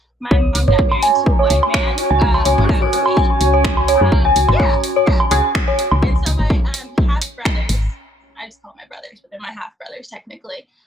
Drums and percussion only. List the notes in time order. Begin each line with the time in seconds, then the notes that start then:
0.31 kick
0.55 open hi-hat
0.68 mid tom
0.79 kick
0.91 low woodblock
1.03 open hi-hat
1.26 kick
1.50 open hi-hat
1.63 low woodblock
1.74 finger snap, kick
1.98 open hi-hat
2.22 kick
2.34 low woodblock
2.45 open hi-hat
2.58 mid tom
2.69 kick
2.93 open hi-hat
3.06 low woodblock
3.17 kick
3.41 open hi-hat
3.64 finger snap, kick
3.77 low woodblock
3.88 open hi-hat
4.12 kick
4.36 open hi-hat
4.49 mid tom, low woodblock
4.60 kick
4.84 open hi-hat
5.07 kick
5.20 low woodblock
5.31 open hi-hat
5.55 finger snap, kick
5.79 open hi-hat
5.91 low woodblock
6.02 kick
6.26 open hi-hat
6.50 kick
6.74 open hi-hat
6.98 kick
7.22 open hi-hat
7.45 finger snap, kick
7.69 open hi-hat